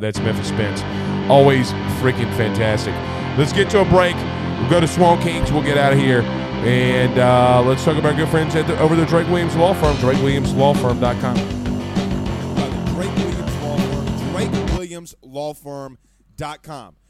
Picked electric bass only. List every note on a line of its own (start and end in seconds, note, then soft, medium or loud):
0.16 0.36 G1 medium
0.46 0.57 G1 medium
0.62 0.72 G1 medium
0.77 0.87 G1 medium
0.93 1.03 G1 medium
1.07 1.17 G1 medium
1.23 1.33 G2 medium
1.37 1.58 G1 medium
1.68 1.78 G1 medium
1.82 1.93 G1 medium
1.99 2.09 G1 medium
2.15 2.25 G1 medium
2.29 2.39 G1 medium
2.45 2.55 G2 medium
2.60 2.80 F1 medium
2.88 2.99 F1 medium
3.06 3.15 F1 medium
3.20 3.30 F1 medium
3.35 3.45 F1 medium
3.50 3.60 F1 medium
3.65 3.75 F2 medium
3.79 4.00 F1 medium
4.11 4.21 F1 medium
4.26 4.36 F1 medium
4.40 4.51 F1 medium
4.56 4.66 F1 medium
4.72 4.82 F1 medium
4.87 4.97 F2 medium
5.01 5.22 C2 medium
5.32 5.42 C2 medium
5.48 5.57 C2 medium
5.61 5.71 C2 medium
5.76 5.86 C2 medium
5.90 6.01 C2 medium
6.07 6.17 C3 medium
6.21 6.42 C2 medium
6.51 6.62 C2 medium
6.66 6.77 C2 medium
6.82 6.92 C2 medium
6.97 7.08 C2 medium
7.13 7.23 G2 medium
7.28 7.38 F1 medium
7.42 7.63 F1 medium
7.73 7.83 F1 medium
7.88 7.98 F1 medium
8.02 8.13 F1 medium
8.16 8.27 F1 medium
8.33 8.43 F1 medium
8.48 8.58 F2 medium
8.63 8.84 F1 medium
8.94 9.04 F1 medium
9.08 9.18 F1 medium
9.24 9.34 F1 medium
9.39 9.49 F1 medium
9.53 9.64 F1 medium
9.68 9.79 F2 medium
9.84 9.98 G1 medium
9.99 10.13 G1 medium
10.15 10.28 G1 medium
10.30 10.43 G1 medium
10.45 10.58 G1 medium
10.60 10.74 G1 medium
10.75 10.89 G1 medium
10.90 11.04 F2 medium
11.05 11.19 G1 medium
11.20 11.33 G1 medium
11.36 11.63 G1 medium
11.66 11.79 G1 medium
11.80 11.94 G1 medium
11.95 12.09 G1 medium
12.11 12.25 G1 medium
12.26 12.39 F1 medium
12.39 12.54 F1 medium
12.55 12.69 F1 medium
12.71 12.85 F1 medium
12.87 13.00 F1 medium
13.01 13.15 F1 medium
13.16 13.30 F1 medium
13.32 13.45 D2 medium
13.47 13.61 F1 medium
13.62 13.75 F1 medium
13.78 14.05 F1 medium
14.08 14.20 F1 medium
14.21 14.35 F1 medium
14.36 14.50 F1 medium
14.52 14.66 F1 medium
14.67 14.79 C2 medium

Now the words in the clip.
that's Memphis Spence. Always freaking fantastic. Let's get to a break. We'll go to Swamp Kings. We'll get out of here. And uh, let's talk about our good friends at the, over the Drake Williams Law Firm, drakewilliamslawfirm.com. by the Drake Williams Law Firm, drakewilliamslawfirm.com.